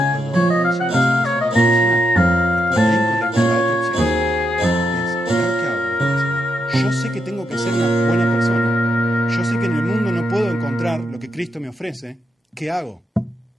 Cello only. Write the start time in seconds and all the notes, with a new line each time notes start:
Already playing: C#3
0.34 F3
0.94 C3
1.56 A#2
2.16 F2
2.76 A2
3.36 A#2
3.98 D#2
4.62 F2
5.30 A#2
6.00 C#3
6.73 C3
7.51 A#2